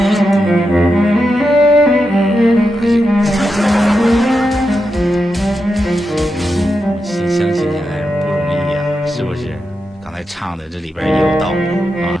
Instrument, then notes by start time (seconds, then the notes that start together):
cello
0.00 G#3
0.22 G3
0.47 F3
0.70 F2
0.93 G#3
1.17 B3
1.40 D4
1.86 B3
2.09 G3
2.34 A#3
2.56 G#3
2.80 A#3
3.05 G#3
3.27 G3
3.51 G#3
3.97 A#3
4.20 C4
4.68 G#3
4.91 F3
5.38 G3
5.61 G#3
5.85 F3
6.08 D#3
6.33 F2
6.56 G#3
6.82 G3
7.05 F3
7.57 D#3
7.84 G2 D3
9.16 B2
9.43 G2
10.98 C2 D#3
11.48 F3
11.73 G3
11.95 F3